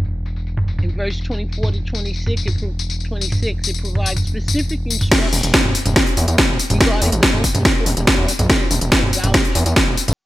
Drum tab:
CC |----------------|----------------|----------------|x---------------|
HH |----------------|----------------|----------------|x-oxx-oxxooxx-ox|
TB |x-xxx-xxx-xxx-xx|x-xxx-xxx-xxx-xx|x-xxx-xxx-xxx-xx|x-xxx-xxx-xx--xx|
SD |----------------|----------------|----------------|o---o---o---o---|
T2 |-----o-o-------o|-----o-o-------o|-----o-o--o----o|-----o-o-------o|
BD |----------------|----------------|----------------|o---o---o---o---|

CC |----------------|----------------|
HH |x-oxx-oxx-oxx-ox|x-oxx-oxxooxx-ox|
TB |x-xxx-xxx-xxx-xx|x-xxx-xxx-xxx-xx|
SD |o---o---o---o---|o---o---o---o---|
T2 |-----o-o-------o|-----o-o-------o|
BD |o---o-o-o---o---|o---o---o---o---|